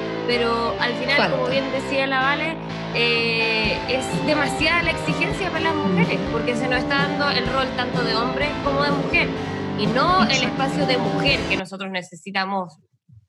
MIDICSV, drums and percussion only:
0, 0, Header, 1, 2, 480
1, 0, Start_track
1, 0, Tempo, 476569
1, 1755, Time_signature, 4, 2, 24, 8
1, 11678, End_track
2, 0, Start_track
2, 0, Title_t, "Drums"
2, 3669, Note_on_c, 9, 46, 45
2, 3671, Note_on_c, 9, 36, 116
2, 3770, Note_off_c, 9, 46, 0
2, 3772, Note_off_c, 9, 36, 0
2, 4150, Note_on_c, 9, 46, 49
2, 4159, Note_on_c, 9, 38, 110
2, 4251, Note_off_c, 9, 46, 0
2, 4260, Note_off_c, 9, 38, 0
2, 4627, Note_on_c, 9, 36, 101
2, 4630, Note_on_c, 9, 46, 49
2, 4728, Note_off_c, 9, 36, 0
2, 4731, Note_off_c, 9, 46, 0
2, 4868, Note_on_c, 9, 36, 78
2, 4968, Note_off_c, 9, 36, 0
2, 5108, Note_on_c, 9, 46, 46
2, 5117, Note_on_c, 9, 38, 104
2, 5208, Note_off_c, 9, 46, 0
2, 5217, Note_off_c, 9, 38, 0
2, 5347, Note_on_c, 9, 36, 98
2, 5448, Note_off_c, 9, 36, 0
2, 5585, Note_on_c, 9, 46, 56
2, 5685, Note_off_c, 9, 46, 0
2, 6067, Note_on_c, 9, 46, 51
2, 6076, Note_on_c, 9, 38, 107
2, 6168, Note_off_c, 9, 46, 0
2, 6177, Note_off_c, 9, 38, 0
2, 6309, Note_on_c, 9, 36, 98
2, 6410, Note_off_c, 9, 36, 0
2, 6553, Note_on_c, 9, 46, 50
2, 6653, Note_off_c, 9, 46, 0
2, 6791, Note_on_c, 9, 36, 75
2, 6800, Note_on_c, 9, 38, 36
2, 6891, Note_off_c, 9, 36, 0
2, 6901, Note_off_c, 9, 38, 0
2, 6922, Note_on_c, 9, 38, 30
2, 7023, Note_off_c, 9, 38, 0
2, 7028, Note_on_c, 9, 46, 49
2, 7037, Note_on_c, 9, 38, 97
2, 7129, Note_off_c, 9, 46, 0
2, 7138, Note_off_c, 9, 38, 0
2, 7508, Note_on_c, 9, 46, 53
2, 7509, Note_on_c, 9, 36, 113
2, 7609, Note_off_c, 9, 46, 0
2, 7610, Note_off_c, 9, 36, 0
2, 7988, Note_on_c, 9, 46, 47
2, 7997, Note_on_c, 9, 38, 100
2, 8089, Note_off_c, 9, 46, 0
2, 8098, Note_off_c, 9, 38, 0
2, 8472, Note_on_c, 9, 36, 103
2, 8472, Note_on_c, 9, 46, 47
2, 8572, Note_off_c, 9, 36, 0
2, 8572, Note_off_c, 9, 46, 0
2, 8711, Note_on_c, 9, 36, 79
2, 8719, Note_on_c, 9, 38, 32
2, 8811, Note_off_c, 9, 36, 0
2, 8819, Note_off_c, 9, 38, 0
2, 8845, Note_on_c, 9, 38, 33
2, 8946, Note_off_c, 9, 38, 0
2, 8950, Note_on_c, 9, 46, 47
2, 8959, Note_on_c, 9, 38, 105
2, 9051, Note_off_c, 9, 46, 0
2, 9060, Note_off_c, 9, 38, 0
2, 9192, Note_on_c, 9, 36, 101
2, 9293, Note_off_c, 9, 36, 0
2, 9430, Note_on_c, 9, 46, 51
2, 9531, Note_off_c, 9, 46, 0
2, 9914, Note_on_c, 9, 46, 48
2, 9923, Note_on_c, 9, 38, 97
2, 10014, Note_off_c, 9, 46, 0
2, 10024, Note_off_c, 9, 38, 0
2, 10154, Note_on_c, 9, 36, 103
2, 10254, Note_off_c, 9, 36, 0
2, 10405, Note_on_c, 9, 38, 51
2, 10505, Note_off_c, 9, 38, 0
2, 10645, Note_on_c, 9, 38, 66
2, 10746, Note_off_c, 9, 38, 0
2, 10883, Note_on_c, 9, 38, 83
2, 10984, Note_off_c, 9, 38, 0
2, 11000, Note_on_c, 9, 38, 67
2, 11101, Note_off_c, 9, 38, 0
2, 11119, Note_on_c, 9, 38, 92
2, 11220, Note_off_c, 9, 38, 0
2, 11244, Note_on_c, 9, 38, 76
2, 11344, Note_off_c, 9, 38, 0
2, 11348, Note_on_c, 9, 49, 127
2, 11355, Note_on_c, 9, 36, 117
2, 11449, Note_off_c, 9, 49, 0
2, 11456, Note_off_c, 9, 36, 0
2, 11585, Note_on_c, 9, 51, 59
2, 11678, Note_off_c, 9, 51, 0
2, 11678, End_track
0, 0, End_of_file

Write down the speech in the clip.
pero al final, como bien decía la Vale, eh, es demasiada la exigencia para las mujeres, porque se nos está dando el rol tanto de hombre como de mujer, y no el espacio de mujer que nosotros necesitamos.